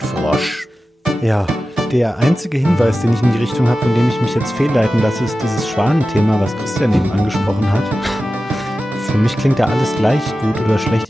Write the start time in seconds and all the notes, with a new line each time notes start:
Already playing: C3 E3 G3 C4 E4
0.03 A4 C5 E5 G5, pandeiro
0.16 F#3 A3 E4 C5 E5 G5, pandeiro
0.32 D3 F#3 A3 D4 F#4 A4 D5, pandeiro
1.05 D3 F#3 A3 D4 F#4 A4 D5, pandeiro
1.48 D3 F#3 A3 D4 F#4 A4 D5, pandeiro
1.76 D3 F#3 A3 D4 F#4 A4 D5, pandeiro
2.21 D3 F#3 A3 D4 F#4 A4 D5, pandeiro
2.64 G2 G3 G4 A4 B4 D5, pandeiro
2.80 B3 D4 A4 B4 D5, pandeiro
2.93 G4, muted cavaquinho stroke, pandeiro
3.06 B3 D4 F#4 A4 B4 D5, pandeiro
3.23 D3 G3 G4 A4 B4 D5, pandeiro
3.39 A4 B4 D5, pandeiro
3.50 D3 B3 D4 A4, pandeiro
3.66 A4 B4 D5, pandeiro
3.82 D3 F#3 A3 E4 F#4 A4 D5 E5, pandeiro
3.97 F#3 A3 E4 A4 D5 E5, pandeiro
4.10 muted cavaquinho stroke, pandeiro
4.24 F#3 A3 E4, pandeiro
4.39 A#2 F#4 A4 C5 D5, pandeiro
4.43 E5
4.55 A4 D5 E5, pandeiro
4.69 F#3 A3 E4 F#4 A4 D5 E5, pandeiro
4.82 A4 B4 D5 E5, pandeiro
4.98 A2 E3 C4 E4 A4 C5 E5, pandeiro
5.14 E3 C4 E4 A4 C5 E5, pandeiro
5.27 A4, muted cavaquinho stroke, pandeiro
5.40 E3 C4 E4 G4 A4 C5 E5, pandeiro
5.58 E3 A3 E4 F#4 A4 C5 E5, pandeiro
5.72 A4 C5 E5, pandeiro
5.86 E3 C4 E4 G4, pandeiro
6.00 A4 C5 E5, pandeiro
6.17 A2 F#3 A3 D4 A4 D5 F#5, pandeiro
6.32 F#3 A3 D4 A4 D5 F#5, pandeiro
6.46 B4, muted cavaquinho stroke, pandeiro
6.58 F#3 A3 D4, pandeiro
6.75 A2 D4 A4 D5 F#5, pandeiro
6.91 A4 D5 F#5, pandeiro
7.03 F#3 A3 D4 A4 D5 F#5, pandeiro
7.18 A4 D5 F#5, pandeiro
7.33 G2 G3 B3 D4 G4 A4 B4 D5, pandeiro
7.49 G3 B3 D4 G4 B4 D5, pandeiro
7.62 G4, muted cavaquinho stroke, pandeiro
7.75 G3 B3 D4 G4 B4 D5, pandeiro
7.91 D3 G3 D4 G4 A4 B4 D5, pandeiro
8.07 G4 B4 D5, pandeiro
8.19 B2 G3 B3 D4 G4, pandeiro
8.33 G4 B4 D5, pandeiro
8.50 C3 G3 D4 E4 G4 C5 D5, pandeiro
8.65 G3 D4 E4 G4 C5 D5, pandeiro
8.78 B4, muted cavaquinho stroke, pandeiro
8.92 G3 D4 E4, pandeiro
9.08 C3 G3 E4 G4 C5 D5, pandeiro
9.24 G4 C5 D5, pandeiro
9.37 G3 D4 E4 G4 C5 D5, pandeiro
9.51 G4 C5 D5, pandeiro
9.67 D3 F#3 A3 E4 F#4 A4 D5 E5, pandeiro
9.82 F#3 A3 E4 A4 D5 E5, pandeiro
9.96 muted cavaquinho stroke, pandeiro
10.10 A3 E4 G4 A4 D5 E5, pandeiro
10.26 A2 D3 F#4 A4 D5 E5, pandeiro
10.42 A4 D5 E5, pandeiro
10.55 A2 F#3 A3 E4 A4, pandeiro
10.69 A4 D5 E5, pandeiro
10.85 A2 D3 F#4 A4 D5 E5, pandeiro
11.00 F#3 A3 A4 D5 E5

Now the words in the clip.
Frosch. Ja, der einzige Hinweis, den ich in die Richtung habe, von dem ich mich jetzt fehlleiten lasse, ist dieses Schwanenthema, was Christian eben angesprochen hat. Für mich klingt da alles gleich gut oder schlecht.